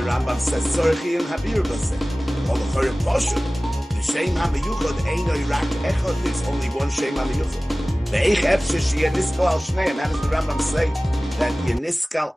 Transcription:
Already playing: string section C4 D#4 G4 A#4, synth bell A#5
0.02 detuned saw bass F2, snare
0.11 detuned saw bass C2, kick, closed hi-hat
0.20 closed hi-hat
0.29 snare, open hi-hat
0.47 snare, closed hi-hat
0.56 snare
0.65 snare, closed hi-hat
0.74 snare, closed hi-hat
0.83 detuned saw bass D#2, snare, closed hi-hat
0.93 snare, closed hi-hat
1.01 snare, open hi-hat
1.20 snare, closed hi-hat
1.29 snare
1.37 detuned saw bass G1, closed hi-hat
1.47 snare
1.56 kick, closed hi-hat
1.65 snare, closed hi-hat
1.74 snare
1.83 kick, closed hi-hat
1.92 snare
2.01 snare
2.10 detuned saw bass C2, closed hi-hat
2.19 snare
2.28 snare, closed hi-hat
2.37 snare
2.46 kick, closed hi-hat
2.55 snare, closed hi-hat
2.64 detuned saw bass C2, snare
2.73 detuned saw bass G1, kick, closed hi-hat
2.82 snare, closed hi-hat
2.91 snare
3.00 detuned saw bass A#1, string section C#4 F4 G#4 A#4, kick, closed hi-hat, shaker
3.09 closed hi-hat
3.18 snare, open hi-hat, shaker
3.27 synth bell G#5, snare
3.36 synth bell G#5, snare, closed hi-hat, shaker
3.45 snare, closed hi-hat
3.55 snare, closed hi-hat, shaker
3.63 synth bell A#5, snare
3.72 detuned saw bass C#2, closed hi-hat, shaker
3.82 closed hi-hat
3.90 kick, closed hi-hat, shaker
4.08 snare, closed hi-hat, shaker
4.18 snare
4.27 detuned saw bass F1, kick, closed hi-hat, open hi-hat
4.36 snare, closed hi-hat
4.44 kick, closed hi-hat, shaker
4.54 closed hi-hat
4.63 synth bell C#6, closed hi-hat, shaker
4.72 synth bell C#6, closed hi-hat
4.81 snare, closed hi-hat, shaker
4.90 snare
4.99 detuned saw bass A#1, kick, closed hi-hat, shaker
5.08 synth bell A#5
5.17 closed hi-hat, shaker
5.26 kick, closed hi-hat
5.35 snare, closed hi-hat, shaker
5.44 snare
5.53 detuned saw bass A#1, snare, closed hi-hat, shaker
5.62 snare
5.71 snare, closed hi-hat, shaker
5.80 detuned saw bass D#2, snare
5.89 detuned saw bass A#1, kick, closed hi-hat, shaker
5.99 closed hi-hat
6.08 snare, open hi-hat, shaker
6.16 snare
6.26 snare, closed hi-hat, shaker
6.35 snare, closed hi-hat
6.44 snare, closed hi-hat, shaker
6.53 snare
6.61 detuned saw bass C#2, closed hi-hat, shaker
6.71 closed hi-hat
6.80 kick, closed hi-hat, shaker
6.98 snare, closed hi-hat, shaker
7.07 snare
7.15 detuned saw bass F1, snare, closed hi-hat, open hi-hat
7.25 snare, closed hi-hat
7.33 kick, closed hi-hat, shaker
7.44 closed hi-hat
7.52 closed hi-hat, shaker
7.62 closed hi-hat
7.70 snare, closed hi-hat, shaker
7.79 snare
7.88 detuned saw bass A#1, kick, closed hi-hat, shaker
8.06 closed hi-hat, shaker
8.15 kick, closed hi-hat
8.24 snare, closed hi-hat, shaker
8.34 snare
8.42 detuned saw bass F1, snare, closed hi-hat, shaker
8.51 snare, shaker
8.60 detuned saw bass F1, snare, closed hi-hat, shaker
8.69 detuned saw bass C#2, snare, closed hi-hat
8.78 detuned saw bass C2, string section C4 D#4 G4 A#4, kick, closed hi-hat, shaker
8.88 closed hi-hat
8.97 snare, open hi-hat, shaker
9.05 synth bell G5, snare
9.14 synth bell G5, snare, closed hi-hat, shaker
9.23 snare, closed hi-hat
9.32 snare, closed hi-hat, shaker
9.41 synth bell A#5, snare
9.50 detuned saw bass D#2, closed hi-hat, shaker
9.60 closed hi-hat
9.68 kick, closed hi-hat, shaker
9.78 synth bell A#5
9.86 snare, closed hi-hat, shaker
9.96 snare
10.05 detuned saw bass G1, kick, closed hi-hat, open hi-hat
10.14 synth bell D#6, snare, closed hi-hat
10.23 kick, closed hi-hat, shaker
10.32 closed hi-hat
10.41 closed hi-hat, shaker
10.50 synth bell A#5, closed hi-hat
10.59 snare, closed hi-hat, shaker
10.68 snare
10.77 detuned saw bass C2, kick, closed hi-hat, shaker
10.95 synth bell G5, closed hi-hat, shaker
11.04 kick, closed hi-hat
11.12 snare, closed hi-hat, shaker
11.23 snare
11.31 detuned saw bass C2, snare, closed hi-hat, shaker
11.40 synth bell A#5, snare
11.50 snare, closed hi-hat, shaker
11.59 detuned saw bass F2, snare
11.68 detuned saw bass C2, kick, closed hi-hat, shaker

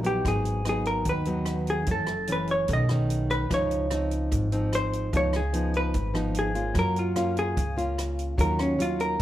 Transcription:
Already playing: upright bass A#1, nylon-string guitar A#2
0.03 nylon-string guitar F#3 B3 D#4, hollow-body jazz guitar G4, closed hi-hat
0.24 upright bass G#1, nylon-string guitar G#2, hollow-body jazz guitar G#4, kick, cross-stick, closed hi-hat
0.45 closed hi-hat
0.65 nylon-string guitar F#3 B3 D#4, cross-stick, closed hi-hat
0.69 hollow-body jazz guitar G#4
0.85 hollow-body jazz guitar A#4, closed hi-hat
1.05 upright bass D#2, nylon-string guitar D#3, kick, closed hi-hat
1.09 hollow-body jazz guitar B4
1.25 nylon-string guitar F#3 B3 D#4, closed hi-hat
1.46 cross-stick, closed hi-hat
1.67 hollow-body jazz guitar G#4, closed hi-hat
1.86 upright bass F#1, nylon-string guitar F#2 E3 A3 C#4, kick, closed hi-hat
1.91 hollow-body jazz guitar A4
2.07 cross-stick, closed hi-hat
2.27 nylon-string guitar E3 A3 C#4, closed hi-hat
2.32 hollow-body jazz guitar B4
2.47 hollow-body jazz guitar C#5, closed hi-hat
2.68 upright bass B1, nylon-string guitar B2 D#3 A3 C#4, kick, closed hi-hat
2.73 hollow-body jazz guitar D#5
2.89 nylon-string guitar D#3 A3 C#4, cross-stick, closed hi-hat
3.10 closed hi-hat
3.30 hollow-body jazz guitar B4, closed hi-hat
3.49 upright bass C#2, nylon-string guitar C#3 F3 D#4, kick, cross-stick, closed hi-hat
3.54 hollow-body jazz guitar C#5
3.71 closed hi-hat
3.91 nylon-string guitar F3 C4 D#4, cross-stick, closed hi-hat
4.11 closed hi-hat
4.31 upright bass G#1, nylon-string guitar G#2, kick, closed hi-hat
4.52 nylon-string guitar F3 C4 D#4, closed hi-hat
4.73 hollow-body jazz guitar C5, cross-stick, closed hi-hat
4.93 closed hi-hat
5.12 upright bass C#2, nylon-string guitar C#3 F3 B3 D#4, kick, closed hi-hat
5.17 hollow-body jazz guitar C#5
5.33 hollow-body jazz guitar G#4, cross-stick, closed hi-hat
5.53 nylon-string guitar F3 B3 D#4, closed hi-hat
5.74 hollow-body jazz guitar B4, closed hi-hat
5.94 upright bass G#1, nylon-string guitar G#2, kick, closed hi-hat
6.14 nylon-string guitar F3 B3 D#4, cross-stick, closed hi-hat
6.35 closed hi-hat
6.39 hollow-body jazz guitar G#4
6.55 nylon-string guitar A#3 C#4 F4, closed hi-hat
6.74 upright bass F#2, nylon-string guitar F#3, kick, cross-stick, closed hi-hat
6.79 hollow-body jazz guitar A#4
6.96 hollow-body jazz guitar F4, closed hi-hat
7.16 nylon-string guitar A#3 C#4 F4, cross-stick, closed hi-hat
7.37 hollow-body jazz guitar G#4, closed hi-hat
7.56 upright bass C#2, nylon-string guitar C#3, kick, closed hi-hat
7.77 nylon-string guitar A#3 C#4 F4, closed hi-hat
7.98 cross-stick, closed hi-hat
8.19 closed hi-hat
8.38 upright bass D#2, nylon-string guitar D#3 F#3 C#4 F4, hollow-body jazz guitar A#4, kick, closed hi-hat
8.59 hollow-body jazz guitar C#4, cross-stick, closed hi-hat
8.79 nylon-string guitar F#3 C#4 F4, hollow-body jazz guitar F4, closed hi-hat
9.00 hollow-body jazz guitar A#4, closed hi-hat

